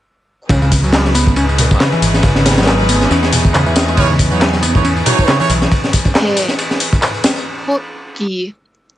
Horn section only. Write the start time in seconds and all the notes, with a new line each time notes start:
3.98 D#4 E4 B4 C#5
4.31 D#4 E4 B4 C#5
4.75 D#4 E4 B4 C#5
5.06 D#4 E4 B4 C#5
5.40 D#4 E4 B4 C#5